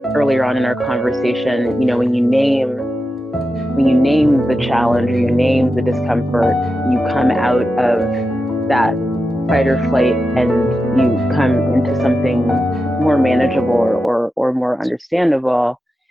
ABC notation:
X:1
M:3/4
L:1/16
Q:1/4=117
K:A
V:1 name="Grand piano"
e6 c2 B4 | A8 c4 | [K:Edor] e4 c3 B A4 | B6 z2 d4 |
f4 d3 c B4 | c6 z6 | e4 c3 B A4 | e4 d3 c d4 |
f4 d3 c B4 |]
V:2 name="Grand piano"
A,,4 A,4 [CF]4 | A,,4 A,4 [CE]4 | [K:Edor] (3E,,2 A,2 B,2 (3E2 A,2 B,,2 (3A,2 B,,2 B,2 | (3G,,2 B,2 D,2 (3D2 B,2 D,2 (3B,2 D,2 B,2 |
(3F,,2 A,2 D2 (3E2 A,2 F,2 (3A,2 F,2 D2 | (3A,,2 A,2 C2 (3E2 A,2 E,2 (3A,2 E,2 C2 | (3E,,2 A,2 B,2 (3E2 A,2 B,,2 (3A,2 B,,2 B,2 | (3G,,2 B,2 D,2 (3D2 B,2 D,2 (3B,2 D,2 B,2 |
(3F,,2 A,2 D2 (3E2 A,2 F,2 (3A,2 F,2 D2 |]